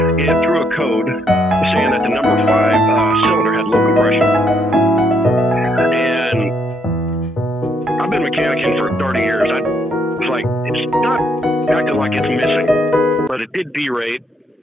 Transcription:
Already playing: E2 G#4
0.28 G#3 B3 E4 B4 E5
0.79 G#3 B3 E4
1.27 F#2 D#5 F#5
1.51 E5 G#5
1.76 A3 B3 D#4 A5
1.88 G#5
2.00 F#5
2.12 E5
2.24 G#2 G#3 B3 E4 B4 F#5
2.48 C#5 E5
2.73 A2 E5 A5
2.98 B5
3.10 D#6
3.23 E3 A3 E4 A5 C#6
3.72 A2 F#3 B3 D#4 F#4 B4
3.96 B4 D#5
4.21 G#2 G#3 B3 E4 E5
4.35 G#5
4.47 D#5 F#5
4.73 A2 F#3 C#4 E4 E5 G#5
4.98 F#5
5.11 E5
5.25 B2 F#3 B3 A4 D#5
5.38 E5
5.51 G#5
5.64 F#5
5.78 E3 B3 G#4 B4 E5
6.32 B2
6.84 E2
7.36 B2
7.62 D#3 B3 F#4
7.87 D#3 B3 F#4 G#5
8.12 D#3 B3 F#4 F#5
8.37 D#3 B3 F#4 E5
8.64 D#3 B3 F#4 C#5
8.90 F#2
9.15 E3 A#3 F#4 E5
9.40 E3 A#3 F#4 D#5
9.65 E3 A#3 F#4 C#5
9.91 E3 A#3 F#4 A#4
10.18 E3 A#3 F#4
10.44 B2
10.69 D#3 B3 F#4
10.93 D#3 B3 F#4 A#5
11.18 D#3 B3 F#4 G#5
11.43 D#3 B3 F#4 F#5
11.68 D#3 B3 F#4 D#5
11.93 G#2
12.17 D#3 B3 G#4 F#5
12.42 D#3 B3 G#4 E5
12.68 D#3 B3 G#4 D#5
12.93 D#3 B3 G#4 B4
13.18 D#3 B3 G#4

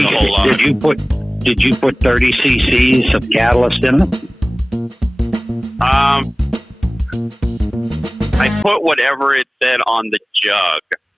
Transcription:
0.08 snare
0.20 muted fingered electric bass stroke, kick, closed hi-hat, muted conga, low conga
0.37 G#2, kick, snare, closed hi-hat
0.51 snare, high conga
0.67 G#2
0.81 snare, closed hi-hat, high conga
0.98 G1, snare, closed hi-hat
1.10 G#1, kick, closed hi-hat
1.41 closed hi-hat, muted conga
1.58 B1, kick, snare, closed hi-hat
1.71 snare, high conga
1.88 muted fingered electric bass stroke, closed hi-hat
2.01 G#1, kick, closed hi-hat, low conga
2.18 kick, closed hi-hat
2.31 muted fingered electric bass stroke, closed hi-hat, muted conga
2.49 G#1, snare, closed hi-hat
2.61 kick, closed hi-hat, muted conga, low conga
2.78 kick, snare, closed hi-hat
2.92 muted fingered electric bass stroke, snare, high conga
3.08 F#1, kick
3.22 closed hi-hat, high conga
3.39 A1, snare, closed hi-hat
3.52 A#1, kick, closed hi-hat
3.68 closed hi-hat
3.82 closed hi-hat, muted conga
3.99 F2, kick, snare, closed hi-hat
4.12 snare, high conga
4.30 muted fingered electric bass stroke
4.42 A#1, kick, closed hi-hat, low conga
4.59 kick, closed hi-hat
4.72 A#2, closed hi-hat, muted conga
4.90 snare, closed hi-hat
5.02 muted fingered electric bass stroke, kick, closed hi-hat, muted conga, low conga
5.19 A#2, kick, snare, closed hi-hat
5.33 snare, high conga
5.49 A#2, closed hi-hat
5.63 snare, closed hi-hat, high conga
5.79 A1, snare, closed hi-hat
5.92 A#1, kick, closed hi-hat, muted conga
6.09 closed hi-hat
6.23 closed hi-hat, muted conga
6.39 C#2, kick, snare, closed hi-hat
6.53 snare, high conga
6.70 muted fingered electric bass stroke
6.83 A#1, kick, closed hi-hat, low conga
7.00 kick, closed hi-hat
7.13 A#2, closed hi-hat, muted conga
7.30 snare, closed hi-hat
7.42 A#2, kick, open hi-hat, muted conga, low conga
7.59 G#2, kick, snare, closed hi-hat
7.73 A#2, high conga
7.90 D#2, snare
8.03 snare, high conga
8.20 G1, snare
8.33 G#1 F#3 G#3 A#3 B3, kick, crash, muted conga
8.50 ride bell

